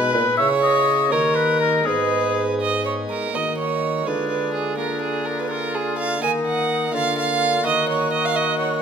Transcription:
Already playing: B2 G#3 B3 D#4 G#4 B4
0.14 A#2 B4
0.35 C#4 E4 G#4 C#5 E5
0.39 C#3
0.63 D#5
1.08 D#3 A#3 D#4 G4 A#4 C#5
1.12 D#3
1.35 B4
1.60 A#4
1.80 G#3 B3 D#4
1.85 G#2 G#4 B4
2.61 D#5
2.85 C#5
3.10 A#4
3.30 A#3 D#4 F#4
3.34 D#3 D#5
3.57 C#5
4.02 G#3 F4 G#4
4.06 D3 D4 B4
4.29 B4
4.54 G#4
4.74 A#3 F4 G#4
4.78 D4 A#4
5.01 G#4
5.26 A#4
5.39 B4
5.50 F4 A#4
5.74 G#4
5.98 F5
6.18 A#3 D#4 A#4
6.23 D#3 G#5
6.47 F#5
6.90 A#3 F4 A#4
6.94 D3 F4 F5
7.18 F5
7.60 A#3 F#4 A#4
7.64 D#3 F#4 D#5
7.89 C#5
8.13 D#5
8.25 F5
8.36 D#5
8.59 C#5

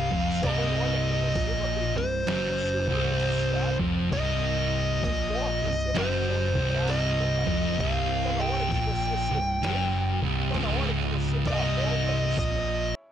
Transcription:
Already playing: C2 F5
0.12 F1 F2, kick
0.43 C1 C2 D#5, kick, crash
1.35 A#1 A#2, kick, crash
1.96 C1 C2 C5
2.27 F#1 F#2, snare, crash
2.88 C1 C2, kick
3.05 snare
3.20 crash
3.79 F1 F2, kick
4.12 C1 C2 D#5, kick, crash
5.04 A#1 A#2 D#5, kick, crash
5.64 C1 C2
5.95 F#1 F#2 C5, snare, crash
6.55 C1 C2, kick
6.88 D#5, crash
7.47 F1 F2, kick
7.79 C1 C2 F5, kick, crash
8.41 G5
8.71 A#1 A#2, kick, crash
9.31 C1 C2
9.63 F#1 F#2, snare, crash
10.22 C1 C2, kick
10.54 C#1 C#2, kick, crash
11.45 C1 C2 D#5, kick, crash
12.38 A#1 A#2 D#5, kick, crash

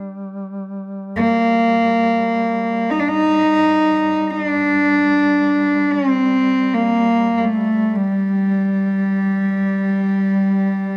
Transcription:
Already playing: G3
1.16 A#3
2.90 D#4
3.00 D4
3.08 D#4
4.31 D#4
4.43 D4
5.91 C#4
6.09 C4
6.74 A#3
7.37 A#3
7.44 A3
7.96 G3

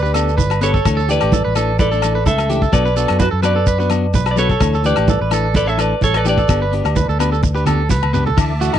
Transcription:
Already playing: D2 B4 D5
0.03 D4 G4 B4, shekere
0.14 B3 D4 G4 A4, cross-stick, closed hi-hat, muted conga, low agogo, shekere
0.29 shekere
0.38 G1 B4, kick, high conga, shekere
0.50 cross-stick, low agogo, shekere
0.61 B3 D4 G4 A4 B4 C#5, closed hi-hat, shekere
0.74 A4, kick, shekere
0.85 D2 E3 A3 D4 A4, kick, cross-stick, muted conga, low agogo, shekere
0.97 A4, shekere
1.08 E3 A3 D4 G4 A4 B4 D5, closed hi-hat, shekere
1.21 A1 A3 D4 G4 A4, cross-stick, low agogo
1.32 A4, kick, high conga, shekere
1.45 A1 B4
1.55 E3 A3 D4 A4, cross-stick, closed hi-hat, low agogo, shekere
1.79 A4 B4 D5, kick, muted conga, high conga, shekere
1.91 A3 D4 A4, shekere
2.02 E3 A3 D4 A4, cross-stick, closed hi-hat, muted conga, low agogo, shekere
2.15 B4
2.26 C#2 A4 E5, kick, high conga, shekere
2.38 cross-stick, low agogo, shekere
2.49 E3 A3 D4 G4 A4, closed hi-hat, shekere
2.62 A4, kick, shekere
2.72 B1 F#3 B3 D4 F#4 B4 D5, kick, cross-stick, muted conga, low agogo, shekere
2.86 B4, shekere
2.96 F#3 B3 D4 F#4 A4, closed hi-hat, shekere
3.08 F#2 B3 D4 F#4, cross-stick, low agogo
3.19 F#4 B4, kick, high conga, shekere
3.31 F#2 A4
3.42 F#3 B3 D4 F#4 B4 D5, cross-stick, closed hi-hat, low agogo, shekere
3.56 A4
3.67 B4, kick, muted conga, shekere
3.78 B3 D4 F#4 B4, shekere
3.89 F#3 B3 D4 F#4, muted clean electric guitar stroke, cross-stick, closed hi-hat, muted conga, low agogo, shekere
4.14 B1 B4, kick, high conga, shekere
4.26 cross-stick, low agogo, shekere
4.31 D5
4.36 F#3 B3 D4 F#4 A4 B4 C#5, closed hi-hat, shekere
4.50 A4, kick, shekere
4.60 D2 E3 A3 D4 A4, kick, cross-stick, muted conga, low agogo, shekere
4.74 A4, shekere
4.83 E3 A3 D4 G4 A4 B4 D5, closed hi-hat, shekere
4.96 A1 A3 D4 G4 A4, cross-stick, low agogo
5.08 A4, kick, high conga, shekere
5.21 A1 B4
5.31 E3 A3 D4 A4, cross-stick, closed hi-hat, muted conga, low agogo, shekere
5.54 A4 B4 D5, kick, muted conga, high conga, shekere
5.66 A3 D4 A4 C#5 E5, shekere
5.77 E3 A3 D4 A4 B4 D5, cross-stick, closed hi-hat, muted conga, low agogo, shekere
6.01 A1 A4 C#5, kick, high conga, shekere
6.14 B4 D5, cross-stick, low agogo, shekere
6.25 E3 A3 D4 G4 A4 B4, closed hi-hat, shekere
6.29 D5
6.38 A4, kick, shekere
6.48 G1 B3 D4 G4, kick, cross-stick, muted conga, low agogo, shekere
6.62 B4
6.72 B3 D4 G4, closed hi-hat
6.84 D2 D4 G4, cross-stick, low agogo
6.96 B4, kick, high conga, shekere
7.08 D2 A4, shekere
7.19 B3 D4 G4 B4, cross-stick, closed hi-hat, muted conga, low agogo, shekere
7.32 A4, shekere
7.43 muted clean electric guitar stroke, kick, muted conga, low conga, shekere
7.55 D4 G4 B4, shekere
7.65 B3 D4 G4 A4, cross-stick, closed hi-hat, muted conga, low conga, low agogo, shekere
7.89 C#2 B4, kick, snare, high conga, shekere
8.03 high tom, low agogo
8.13 B3 D4 G4 B4, mid tom, shekere
8.26 A4, floor tom
8.37 D2 E3 A3 D4 A4 E5 A5 D6, kick, cross-stick, crash, muted conga, low agogo, shekere
8.60 E3 A3 D4 F#4 A4, closed hi-hat, shekere
8.73 A1 D4 D#4 A4, cross-stick, low agogo

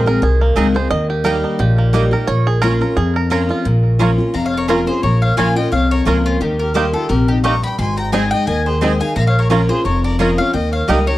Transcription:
Already playing: A#1 G#2 A#3 A#4
0.06 C4 G#4 A#4
0.22 C2 D#3 G#4
0.41 A#3
0.56 C#2 D#3 G#3 C4 D#4 G#4 D#5 A#5
0.74 C4 G#4 C5
0.90 D#2 D#3 D#5
1.10 G4
1.24 G3 A#3 D#4 G4 A#4 D#5 G5
1.44 D#4
1.59 A#1 A#2 G4
1.78 A#3
1.93 G3 A#3 D#4 G4 D#5 G5
2.11 D#4 G4 A#4
2.27 A#1 A#2 C#5
2.47 G#4
2.62 F3 A#3 C#4 F4 A#4 C#5 A#5
2.81 C#4 F4 A#4
2.97 F2 G#4
3.16 A#4
3.30 F3 A#3 C#4 F4 A#4 C#5 A#5
3.49 C#4 F4
3.65 A#1 A#2
3.99 F3 A#3 C#4 F4 C#5 A#5
4.18 C#4 F4
4.34 F1 F2 F5 A#5
4.46 C#5 F5
4.57 A#4 C#5
4.68 F3 A#3 C#4 F4 A#4 C#5 A#5
4.86 C#4 F4 G#4 C5
5.03 A#1 A#2 A#4 C#5
5.22 C#5 F5
5.37 A#1 F3 A#3 C#4 F4 C#5 F5 G#5 A#5
5.56 C#4 F4 D#5 G5
5.72 C2 F2 C#5 F5
5.90 A#4 C#5
6.05 C#2 F3 A#3 C#4 F4 A#4 C#5 A#5
6.25 C#4 F4
6.41 D#2 D#3 D#4 G4
6.59 G4 A#4
6.74 G3 A#3 D#4 G4 C5 D#5 G5
6.93 D#4 F4 G4 A4
7.09 A#1 C3 G4 A#4
7.28 D#4 G4
7.44 G2 A#3 D#4 G4 D#5 G5 A#5 C#6
7.63 G5 B5
7.79 G#1 G#2 G#5 C6
7.97 G5 A#5
8.12 G#3 C4 D#4 G#4 D#5 G#5
8.31 D#4 G#4 D#5 G5
8.47 D#2 D#3 D#5 G#5
8.66 G#4 C5
8.81 G#3 C4 D#4 G#4 C5 D#5 G#5
9.00 D#4 G#4 F5 G#5
9.16 A#1 A#2 F5 A#5
9.27 C#5 F5
9.39 A#4 C#5
9.50 F3 A#3 C#4 F4 A#4 C#5 A#5
9.69 C#4 F4 G#4 C5
9.85 F1 F2 A#4 C#5
10.04 A#4 D5
10.19 F3 A#3 C#4 F4 A#4 C#5 D#5 A#5
10.38 C#4 F4 C#5 F5
10.53 D#2 D#3 D#5 G5
10.73 C#5 F5
10.88 C#2 G3 A#3 D#4 G4 A#4 D#5 G5
11.06 D#4 G4 A#4 C#5

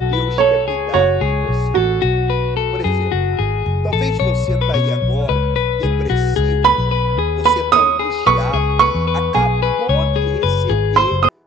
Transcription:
Already playing: B1 F#4
0.13 B4
0.38 A4 C#5
0.67 C#2 G#4
0.94 F#1 F#4 C#5
1.21 C#2 G#4
1.48 B1
1.74 A1 F#4 A4
2.02 B1 F#4
2.30 B4
2.57 A4
2.84 F#2 G#4
3.12 F#1 F#4
3.39 G#1 G#4
3.66 F#1
3.93 A1 A4
4.20 B1 C#5
4.48 B1
4.61 B4
4.74 B2 C#5
5.02 B1
5.29 C#2 B4
5.56 B1 B4
5.83 C#2 G#4
6.10 B1 F#4
6.36 C#2 G#4
6.64 B4 B5
6.78 B1
6.91 B4
7.18 D#2 G#4
7.45 B4 B5
7.72 C#5 D#6
7.99 G#4
8.26 B1 B4 C#6
8.54 C#2 G#4
8.79 B4 C#6
8.95 E2
9.07 B4
9.34 B1 G#4 G#5
9.63 B4
9.89 C#2 C#5
10.16 G#4
10.43 F#1 B4
10.70 G#1 G#4
10.96 C5 C6
11.11 F#1
11.23 C5 D#6

